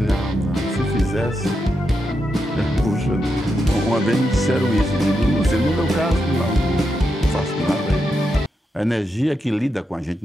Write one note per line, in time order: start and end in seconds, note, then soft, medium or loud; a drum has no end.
0.09 0.62 C2 medium
0.09 0.30 C3 medium
0.09 0.31 E3 medium
0.09 0.31 G3 medium
0.09 0.32 C4 medium
0.09 kick loud
0.09 open hi-hat soft
0.31 0.52 C3 medium
0.31 0.53 E3 medium
0.31 0.53 G3 medium
0.54 0.76 C3 medium
0.54 0.76 E3 medium
0.54 0.75 G3 medium
0.54 0.77 C4 medium
0.54 0.76 E4 medium
0.54 snare medium
0.54 open hi-hat soft
0.74 1.46 G1 loud
0.74 0.98 G2 medium
0.74 0.98 D3 loud
0.74 0.98 G3 loud
0.74 1.22 G4 loud
0.99 1.20 G2 medium
0.99 1.20 D3 medium
0.99 kick medium
0.99 open hi-hat soft
1.19 1.42 G2 medium
1.19 1.42 D3 medium
1.19 1.44 A4 loud
1.40 1.66 G2 medium
1.40 1.54 G4 medium
1.40 open hi-hat soft
1.45 1.66 D3 medium
1.45 1.66 G3 loud
1.45 snare loud
1.54 1.67 E4 medium
1.63 1.84 G1 medium
1.63 1.87 G2 medium
1.63 2.11 F4 medium
1.63 kick medium
1.68 1.88 D3 medium
1.89 2.41 A#1 medium
1.89 2.10 A#2 medium
1.89 2.10 D3 medium
1.89 2.11 F3 medium
1.89 2.11 A#3 medium
1.89 kick loud
1.89 open hi-hat soft
2.09 2.32 A#2 medium
2.09 2.32 D3 medium
2.09 2.80 E4 medium
2.33 2.55 A#2 medium
2.33 2.55 D3 medium
2.33 2.56 F3 medium
2.33 2.55 A#3 medium
2.33 snare loud
2.33 open hi-hat soft
2.55 2.78 D2 loud
2.55 2.77 D3 medium
2.55 2.78 F#3 medium
2.55 2.78 A3 medium
2.55 2.78 D4 medium
2.76 2.95 D3 medium
2.76 2.99 D3 medium
2.76 2.99 A3 medium
2.76 3.40 F#4 medium
2.76 kick loud
2.76 open hi-hat medium
2.80 3.00 F#3 medium
2.90 snare soft
2.99 3.20 C2 medium
2.99 3.21 D3 medium
2.99 3.22 F#3 medium
2.99 3.21 A3 medium
3.22 3.43 B1 medium
3.22 3.43 D3 medium
3.22 3.45 F#3 medium
3.22 3.44 A3 loud
3.22 3.44 D4 loud
3.22 snare medium
3.36 snare soft
3.44 3.65 A1 medium
3.44 3.65 D3 medium
3.44 3.67 F#3 medium
3.44 3.66 A3 medium
3.44 snare medium
3.58 snare medium
3.66 3.84 G1 medium
3.66 3.90 G2 medium
3.66 3.91 D3 medium
3.66 4.11 G3 medium
3.66 3.90 G3 medium
3.66 5.44 B3 medium
3.66 3.89 B3 medium
3.66 3.91 B3 medium
3.66 5.44 D4 medium
3.66 3.89 D4 medium
3.66 3.91 D4 medium
3.66 5.42 G4 medium
3.66 4.03 G4 medium
3.66 3.87 B4 medium
3.66 3.91 B4 medium
3.66 kick loud
3.66 crash loud
3.89 4.13 G3 medium
3.89 4.11 B3 medium
3.89 4.11 D4 medium
3.89 4.12 D4 medium
3.89 4.12 B4 medium
3.93 4.13 B3 medium
3.93 4.13 B4 medium
4.01 4.35 B4 medium
4.11 4.35 G2 medium
4.11 4.36 D3 medium
4.11 4.54 G3 medium
4.11 4.32 G3 medium
4.11 4.33 B3 medium
4.11 4.34 B3 medium
4.11 4.34 D4 medium
4.11 4.35 D4 medium
4.11 4.31 B4 medium
4.11 4.35 B4 medium
4.11 snare loud
4.11 open hi-hat soft
4.33 4.51 G2 medium
4.33 4.46 G3 medium
4.33 4.55 B3 medium
4.33 4.45 B3 medium
4.33 4.54 D4 medium
4.33 4.45 D4 medium
4.33 4.55 B4 medium
4.33 4.81 B4 loud
4.33 4.43 B4 medium
4.33 kick medium
4.45 4.69 G3 soft
4.45 4.68 B3 soft
4.45 4.67 D4 soft
4.45 4.66 B4 soft
4.55 4.74 G2 medium
4.55 4.99 G3 medium
4.55 4.78 B3 loud
4.55 4.78 D4 loud
4.55 4.77 B4 loud
4.55 open hi-hat medium
4.67 4.92 G3 soft
4.67 4.91 B3 soft
4.67 4.91 D4 soft
4.67 4.89 B4 medium
4.77 5.13 G1 medium
4.77 4.99 B3 medium
4.77 4.98 D4 medium
4.77 5.00 B4 medium
4.77 5.00 D5 loud
4.77 kick medium
4.82 5.03 G3 medium
4.90 5.02 G3 soft
4.90 5.02 B3 soft
4.90 5.02 D4 medium
4.90 5.02 B4 medium
4.99 5.25 G2 medium
4.99 5.25 D3 medium
4.99 5.44 G3 medium
4.99 5.22 G3 medium
4.99 5.45 B3 medium
4.99 5.44 D4 medium
4.99 5.45 B4 medium
4.99 5.48 D5 loud
4.99 snare loud
4.99 open hi-hat medium
5.03 5.23 B3 medium
5.03 5.24 D4 medium
5.03 5.25 B4 medium
5.22 5.40 G1 loud
5.22 5.35 G3 medium
5.22 5.36 B3 medium
5.22 5.35 D4 medium
5.22 kick medium
5.26 5.33 B4 medium
5.34 5.45 G3 soft
5.34 5.46 B3 soft
5.34 5.46 D4 soft
5.34 5.46 B4 medium
5.41 5.97 F1 medium
5.41 5.90 F3 medium
5.41 5.88 G3 medium
5.41 6.99 C4 medium
5.41 5.68 C4 medium
5.41 6.98 F4 medium
5.41 5.67 F4 loud
5.41 6.99 G4 medium
5.41 5.69 C5 loud
5.41 kick loud
5.41 open hi-hat medium
5.46 5.67 F3 medium
5.46 5.68 C4 medium
5.46 5.69 F4 medium
5.46 5.70 G4 medium
5.46 5.66 C5 medium
5.67 5.89 F3 medium
5.67 5.88 C4 medium
5.67 5.90 C4 medium
5.67 5.89 F4 medium
5.67 5.91 F4 medium
5.67 5.91 B4 loud
5.67 5.90 C5 medium
5.72 5.91 G4 medium
5.89 6.11 F3 medium
5.89 6.33 G3 medium
5.89 6.12 C4 medium
5.89 6.11 F4 medium
5.89 6.13 F4 medium
5.89 6.14 G4 medium
5.89 6.13 A4 medium
5.89 6.10 C5 medium
5.89 snare loud
5.89 open hi-hat medium
6.11 6.46 F2 medium
6.11 6.24 F3 medium
6.11 6.33 C4 medium
6.11 6.25 C4 medium
6.11 6.34 F4 medium
6.11 6.25 F4 medium
6.11 6.36 G4 medium
6.11 6.33 C5 medium
6.11 kick medium
6.15 6.60 G3 medium
6.15 6.25 G4 medium
6.26 6.49 C4 soft
6.26 6.47 F4 soft
6.26 6.46 G4 medium
6.33 6.79 F3 loud
6.33 6.78 G3 loud
6.33 6.57 C4 loud
6.33 6.55 F4 loud
6.33 6.99 F4 medium
6.33 6.54 C5 loud
6.33 open hi-hat medium
6.47 6.69 C4 soft
6.47 6.68 F4 soft
6.47 6.67 G4 medium
6.55 6.91 C2 medium
6.55 6.78 C4 medium
6.55 6.79 F4 medium
6.55 6.79 C5 medium
6.55 kick medium
6.60 6.79 G3 medium
6.68 6.78 C4 soft
6.68 6.79 F4 medium
6.68 6.80 G4 medium
6.78 7.00 F3 medium
6.78 7.02 G3 medium
6.78 7.01 C4 medium
6.78 7.01 F4 medium
6.78 7.02 F4 medium
6.78 7.01 G4 medium
6.78 7.00 C5 medium
6.78 snare loud
6.78 open hi-hat medium
7.00 7.10 D2 medium
7.00 7.20 D3 medium
7.00 7.12 G3 medium
7.00 7.22 G3 medium
7.00 8.46 A3 medium
7.00 7.13 D4 medium
7.00 8.46 D4 medium
7.00 7.23 G4 medium
7.00 7.12 G4 medium
7.00 8.46 G4 medium
7.00 7.23 A4 medium
7.00 7.10 A4 medium
7.00 kick medium
7.11 7.24 D4 soft
7.11 7.24 G4 medium
7.11 7.24 A4 soft
7.22 7.41 D2 medium
7.22 7.67 D3 medium
7.22 7.46 D3 medium
7.22 7.47 G3 loud
7.22 7.45 G3 medium
7.22 7.47 D4 medium
7.22 7.46 G4 loud
7.22 7.47 G4 medium
7.22 7.44 A4 loud
7.22 kick loud
7.22 crash medium
7.26 7.47 A4 medium
7.26 7.61 A4 medium
7.45 7.69 G3 medium
7.45 7.68 G3 medium
7.45 7.69 D4 medium
7.45 7.69 G4 medium
7.45 7.69 A4 medium
7.49 7.69 G4 medium
7.49 7.71 A4 medium
7.59 7.90 D5 medium
7.59 snare soft
7.68 8.11 D3 medium
7.68 7.91 D3 medium
7.68 7.93 G3 medium
7.68 7.89 G3 medium
7.68 7.90 D4 medium
7.68 7.91 G4 medium
7.68 7.90 A4 medium
7.68 snare loud
7.68 open hi-hat medium
7.72 7.92 A4 medium
7.90 8.08 D3 loud
7.90 8.02 G3 medium
7.90 8.13 G3 medium
7.90 8.02 D4 medium
7.90 8.13 G4 medium
7.90 8.02 G4 medium
7.90 8.13 A4 medium
7.90 8.01 A4 medium
7.90 8.38 D5 loud
7.90 kick medium
8.03 8.26 D4 soft
8.03 8.25 G4 soft
8.03 8.24 A4 medium
8.11 8.29 D3 medium
8.11 8.46 D3 medium
8.11 8.36 G3 loud
8.11 8.35 G4 loud
8.11 8.33 A4 loud
8.11 open hi-hat medium
8.25 8.46 D4 soft
8.25 8.46 G4 soft
8.25 8.45 A4 medium
8.34 8.46 D2 loud
8.34 8.46 G3 medium
8.34 8.46 G4 medium
8.34 8.46 A4 medium
8.34 8.46 E5 loud
8.34 kick medium
8.39 8.46 D4 medium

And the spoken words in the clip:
Não, não. Se fizesse. Puxa, uma vez me disseram isso. Eu digo, não sei, no meu caso, não, não, não faço nada aí. A energia é que lida com a gente.